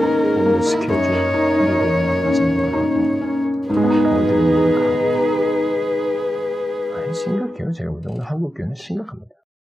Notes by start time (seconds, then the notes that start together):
Already playing: G#2 G#3 A#3 C#4 D#4 G#4 A#4
0.01 D#4 B4
0.23 G#4
0.46 A#3
0.67 E4 D#5
0.88 F#2 A#3 C#4 D#4 C#5
1.12 C#5
1.34 D#4 A#4
1.56 D#4
1.79 A#4
2.01 A#4
2.24 C#4 D#4
2.48 C#5
2.71 D#4 F#4
2.95 D#4
3.21 C#4
3.44 A#4
3.68 G#2 B3 D#4 G#4 B4 A#5
3.77 G#3
3.84 B3
3.90 D#4
3.97 B4
4.05 D#5